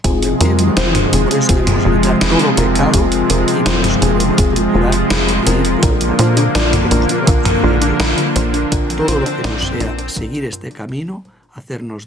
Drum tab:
HH |xxxxxxxxxx-xxxxx|xxxxxxxxxx-xxxxx|xxxxxxxxxx-xxxxx|xxxxxxxxxx-xxxxx|
SD |----o-------o---|----o-------o---|----o-------o---|----o-------o---|
T2 |-----o---o------|-----o----------|-----o---o------|-----o----------|
BD |o-------o-------|o-------o-------|o-------o-------|o-------o-------|